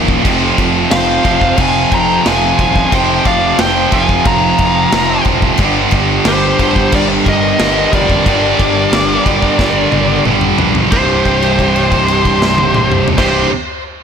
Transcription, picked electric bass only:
0, 0, Header, 1, 2, 480
1, 0, Start_track
1, 0, Tempo, 666667
1, 179, Time_signature, 4, 2, 24, 8
1, 10103, End_track
2, 0, Start_track
2, 0, Title_t, "Picked electric bass"
2, 0, Program_c, 0, 34
2, 0, Note_on_c, 0, 27, 91
2, 128, Note_off_c, 0, 27, 0
2, 180, Note_on_c, 0, 29, 89
2, 366, Note_off_c, 0, 29, 0
2, 421, Note_on_c, 0, 29, 88
2, 608, Note_off_c, 0, 29, 0
2, 659, Note_on_c, 0, 29, 93
2, 846, Note_off_c, 0, 29, 0
2, 900, Note_on_c, 0, 29, 92
2, 1087, Note_off_c, 0, 29, 0
2, 1137, Note_on_c, 0, 29, 94
2, 1325, Note_off_c, 0, 29, 0
2, 1381, Note_on_c, 0, 29, 91
2, 1569, Note_off_c, 0, 29, 0
2, 1630, Note_on_c, 0, 29, 99
2, 1814, Note_off_c, 0, 29, 0
2, 1863, Note_on_c, 0, 27, 88
2, 2050, Note_off_c, 0, 27, 0
2, 2107, Note_on_c, 0, 29, 97
2, 2293, Note_off_c, 0, 29, 0
2, 2345, Note_on_c, 0, 29, 89
2, 2532, Note_off_c, 0, 29, 0
2, 2588, Note_on_c, 0, 29, 93
2, 2774, Note_off_c, 0, 29, 0
2, 2826, Note_on_c, 0, 29, 90
2, 3012, Note_off_c, 0, 29, 0
2, 3066, Note_on_c, 0, 29, 99
2, 3253, Note_off_c, 0, 29, 0
2, 3304, Note_on_c, 0, 29, 96
2, 3491, Note_off_c, 0, 29, 0
2, 3544, Note_on_c, 0, 29, 103
2, 3731, Note_off_c, 0, 29, 0
2, 3785, Note_on_c, 0, 27, 90
2, 3972, Note_off_c, 0, 27, 0
2, 4024, Note_on_c, 0, 31, 94
2, 4211, Note_off_c, 0, 31, 0
2, 4264, Note_on_c, 0, 31, 87
2, 4452, Note_off_c, 0, 31, 0
2, 4505, Note_on_c, 0, 31, 102
2, 4692, Note_off_c, 0, 31, 0
2, 4748, Note_on_c, 0, 31, 87
2, 4934, Note_off_c, 0, 31, 0
2, 4990, Note_on_c, 0, 31, 96
2, 5175, Note_off_c, 0, 31, 0
2, 5230, Note_on_c, 0, 31, 87
2, 5415, Note_off_c, 0, 31, 0
2, 5467, Note_on_c, 0, 31, 100
2, 5654, Note_off_c, 0, 31, 0
2, 5710, Note_on_c, 0, 29, 90
2, 5895, Note_off_c, 0, 29, 0
2, 5948, Note_on_c, 0, 31, 90
2, 6134, Note_off_c, 0, 31, 0
2, 6188, Note_on_c, 0, 31, 91
2, 6374, Note_off_c, 0, 31, 0
2, 6420, Note_on_c, 0, 31, 98
2, 6609, Note_off_c, 0, 31, 0
2, 6670, Note_on_c, 0, 31, 93
2, 6855, Note_off_c, 0, 31, 0
2, 6905, Note_on_c, 0, 31, 92
2, 7092, Note_off_c, 0, 31, 0
2, 7143, Note_on_c, 0, 31, 84
2, 7330, Note_off_c, 0, 31, 0
2, 7383, Note_on_c, 0, 31, 96
2, 7570, Note_off_c, 0, 31, 0
2, 7623, Note_on_c, 0, 34, 84
2, 7810, Note_off_c, 0, 34, 0
2, 7864, Note_on_c, 0, 24, 91
2, 9406, Note_off_c, 0, 24, 0
2, 9490, Note_on_c, 0, 24, 107
2, 9692, Note_off_c, 0, 24, 0
2, 10103, End_track
0, 0, End_of_file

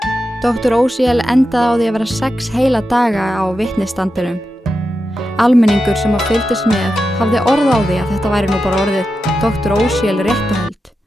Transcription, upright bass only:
0, 0, Header, 1, 2, 480
1, 0, Start_track
1, 0, Tempo, 1023891
1, 18, Time_signature, 9, 3, 24, 8
1, 5010, End_track
2, 0, Start_track
2, 0, Title_t, "Upright bass"
2, 0, Program_c, 0, 32
2, 17, Note_on_c, 0, 33, 81
2, 355, Note_off_c, 0, 33, 0
2, 499, Note_on_c, 0, 40, 84
2, 838, Note_off_c, 0, 40, 0
2, 986, Note_on_c, 0, 33, 95
2, 1322, Note_off_c, 0, 33, 0
2, 1467, Note_on_c, 0, 40, 77
2, 1972, Note_off_c, 0, 40, 0
2, 2186, Note_on_c, 0, 42, 94
2, 2522, Note_off_c, 0, 42, 0
2, 2664, Note_on_c, 0, 37, 84
2, 3000, Note_off_c, 0, 37, 0
2, 3144, Note_on_c, 0, 42, 101
2, 3480, Note_off_c, 0, 42, 0
2, 3621, Note_on_c, 0, 37, 80
2, 4124, Note_off_c, 0, 37, 0
2, 4338, Note_on_c, 0, 37, 97
2, 4672, Note_off_c, 0, 37, 0
2, 4817, Note_on_c, 0, 32, 85
2, 5010, Note_off_c, 0, 32, 0
2, 5010, End_track
0, 0, End_of_file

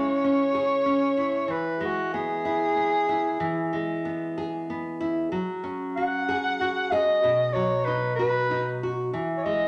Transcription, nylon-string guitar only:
0, 0, Header, 1, 2, 480
1, 0, Start_track
1, 0, Tempo, 635593
1, 1131, Time_signature, 6, 3, 24, 8
1, 7308, End_track
2, 0, Start_track
2, 0, Title_t, "Nylon-string guitar"
2, 0, Program_c, 0, 24
2, 0, Note_on_c, 0, 49, 67
2, 0, Note_on_c, 0, 56, 57
2, 0, Note_on_c, 0, 64, 59
2, 0, Note_on_c, 0, 68, 62
2, 183, Note_on_c, 0, 61, 51
2, 410, Note_off_c, 0, 68, 0
2, 413, Note_on_c, 0, 68, 60
2, 639, Note_off_c, 0, 61, 0
2, 648, Note_on_c, 0, 61, 52
2, 883, Note_off_c, 0, 64, 0
2, 886, Note_on_c, 0, 64, 54
2, 1101, Note_off_c, 0, 61, 0
2, 1115, Note_off_c, 0, 49, 0
2, 1118, Note_on_c, 0, 52, 68
2, 1360, Note_off_c, 0, 56, 0
2, 1363, Note_on_c, 0, 56, 59
2, 1615, Note_on_c, 0, 59, 52
2, 1848, Note_off_c, 0, 64, 0
2, 1851, Note_on_c, 0, 64, 54
2, 2083, Note_off_c, 0, 59, 0
2, 2092, Note_on_c, 0, 59, 52
2, 2323, Note_off_c, 0, 64, 0
2, 2332, Note_on_c, 0, 64, 54
2, 2536, Note_off_c, 0, 52, 0
2, 2543, Note_off_c, 0, 64, 0
2, 2568, Note_on_c, 0, 52, 68
2, 2812, Note_off_c, 0, 56, 0
2, 2815, Note_on_c, 0, 56, 60
2, 3050, Note_off_c, 0, 59, 0
2, 3056, Note_off_c, 0, 68, 0
2, 3060, Note_on_c, 0, 59, 54
2, 3305, Note_on_c, 0, 68, 66
2, 3536, Note_off_c, 0, 59, 0
2, 3548, Note_on_c, 0, 59, 57
2, 3780, Note_on_c, 0, 64, 56
2, 3982, Note_off_c, 0, 52, 0
2, 3985, Note_off_c, 0, 56, 0
2, 3987, Note_off_c, 0, 64, 0
2, 4016, Note_on_c, 0, 54, 70
2, 4020, Note_off_c, 0, 59, 0
2, 4256, Note_on_c, 0, 61, 62
2, 4511, Note_on_c, 0, 66, 58
2, 4739, Note_off_c, 0, 68, 0
2, 4747, Note_on_c, 0, 68, 68
2, 4982, Note_off_c, 0, 66, 0
2, 4991, Note_on_c, 0, 66, 57
2, 5216, Note_off_c, 0, 68, 0
2, 5226, Note_on_c, 0, 68, 65
2, 5426, Note_off_c, 0, 61, 0
2, 5433, Note_off_c, 0, 66, 0
2, 5459, Note_off_c, 0, 68, 0
2, 5465, Note_on_c, 0, 47, 73
2, 5695, Note_off_c, 0, 54, 0
2, 5703, Note_on_c, 0, 54, 62
2, 5946, Note_on_c, 0, 63, 58
2, 6187, Note_on_c, 0, 66, 60
2, 6417, Note_off_c, 0, 63, 0
2, 6426, Note_on_c, 0, 63, 56
2, 6660, Note_off_c, 0, 66, 0
2, 6670, Note_on_c, 0, 66, 59
2, 6871, Note_off_c, 0, 47, 0
2, 6871, Note_off_c, 0, 63, 0
2, 6873, Note_off_c, 0, 66, 0
2, 6899, Note_off_c, 0, 54, 0
2, 6899, Note_on_c, 0, 52, 69
2, 7141, Note_on_c, 0, 56, 57
2, 7308, Note_off_c, 0, 52, 0
2, 7308, Note_off_c, 0, 56, 0
2, 7308, End_track
0, 0, End_of_file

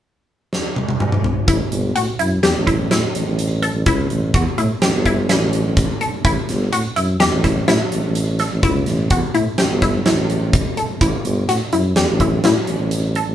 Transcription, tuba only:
0, 0, Header, 1, 2, 480
1, 0, Start_track
1, 0, Tempo, 476569
1, 1490, Time_signature, 5, 2, 24, 8
1, 13438, End_track
2, 0, Start_track
2, 0, Title_t, "Tuba"
2, 0, Program_c, 0, 58
2, 1490, Note_on_c, 0, 33, 71
2, 1594, Note_off_c, 0, 33, 0
2, 1730, Note_on_c, 0, 31, 76
2, 1937, Note_off_c, 0, 31, 0
2, 1970, Note_on_c, 0, 45, 67
2, 2074, Note_off_c, 0, 45, 0
2, 2210, Note_on_c, 0, 42, 69
2, 2418, Note_off_c, 0, 42, 0
2, 2451, Note_on_c, 0, 40, 71
2, 2554, Note_off_c, 0, 40, 0
2, 2573, Note_on_c, 0, 33, 72
2, 2883, Note_off_c, 0, 33, 0
2, 2934, Note_on_c, 0, 45, 76
2, 3036, Note_off_c, 0, 45, 0
2, 3175, Note_on_c, 0, 33, 67
2, 3277, Note_off_c, 0, 33, 0
2, 3296, Note_on_c, 0, 33, 69
2, 3709, Note_off_c, 0, 33, 0
2, 3771, Note_on_c, 0, 33, 73
2, 3875, Note_off_c, 0, 33, 0
2, 3892, Note_on_c, 0, 37, 82
2, 4099, Note_off_c, 0, 37, 0
2, 4135, Note_on_c, 0, 33, 74
2, 4340, Note_off_c, 0, 33, 0
2, 4373, Note_on_c, 0, 40, 66
2, 4476, Note_off_c, 0, 40, 0
2, 4612, Note_on_c, 0, 45, 82
2, 4715, Note_off_c, 0, 45, 0
2, 4854, Note_on_c, 0, 33, 73
2, 4956, Note_off_c, 0, 33, 0
2, 4973, Note_on_c, 0, 31, 76
2, 5283, Note_off_c, 0, 31, 0
2, 5334, Note_on_c, 0, 33, 76
2, 5928, Note_off_c, 0, 33, 0
2, 6294, Note_on_c, 0, 33, 73
2, 6396, Note_off_c, 0, 33, 0
2, 6533, Note_on_c, 0, 31, 81
2, 6740, Note_off_c, 0, 31, 0
2, 6774, Note_on_c, 0, 45, 71
2, 6876, Note_off_c, 0, 45, 0
2, 7016, Note_on_c, 0, 42, 69
2, 7222, Note_off_c, 0, 42, 0
2, 7254, Note_on_c, 0, 40, 73
2, 7356, Note_off_c, 0, 40, 0
2, 7373, Note_on_c, 0, 33, 77
2, 7684, Note_off_c, 0, 33, 0
2, 7734, Note_on_c, 0, 45, 78
2, 7836, Note_off_c, 0, 45, 0
2, 7975, Note_on_c, 0, 33, 71
2, 8077, Note_off_c, 0, 33, 0
2, 8096, Note_on_c, 0, 33, 75
2, 8509, Note_off_c, 0, 33, 0
2, 8577, Note_on_c, 0, 33, 72
2, 8678, Note_off_c, 0, 33, 0
2, 8693, Note_on_c, 0, 37, 83
2, 8899, Note_off_c, 0, 37, 0
2, 8936, Note_on_c, 0, 33, 72
2, 9141, Note_off_c, 0, 33, 0
2, 9172, Note_on_c, 0, 40, 73
2, 9275, Note_off_c, 0, 40, 0
2, 9410, Note_on_c, 0, 45, 80
2, 9514, Note_off_c, 0, 45, 0
2, 9646, Note_on_c, 0, 33, 66
2, 9751, Note_off_c, 0, 33, 0
2, 9765, Note_on_c, 0, 31, 80
2, 10078, Note_off_c, 0, 31, 0
2, 10122, Note_on_c, 0, 33, 80
2, 10720, Note_off_c, 0, 33, 0
2, 11091, Note_on_c, 0, 33, 77
2, 11194, Note_off_c, 0, 33, 0
2, 11328, Note_on_c, 0, 31, 80
2, 11535, Note_off_c, 0, 31, 0
2, 11566, Note_on_c, 0, 45, 69
2, 11671, Note_off_c, 0, 45, 0
2, 11808, Note_on_c, 0, 42, 73
2, 12016, Note_off_c, 0, 42, 0
2, 12047, Note_on_c, 0, 40, 70
2, 12151, Note_off_c, 0, 40, 0
2, 12168, Note_on_c, 0, 33, 76
2, 12479, Note_off_c, 0, 33, 0
2, 12527, Note_on_c, 0, 45, 80
2, 12631, Note_off_c, 0, 45, 0
2, 12767, Note_on_c, 0, 33, 63
2, 12871, Note_off_c, 0, 33, 0
2, 12888, Note_on_c, 0, 33, 73
2, 13302, Note_off_c, 0, 33, 0
2, 13369, Note_on_c, 0, 33, 73
2, 13438, Note_off_c, 0, 33, 0
2, 13438, End_track
0, 0, End_of_file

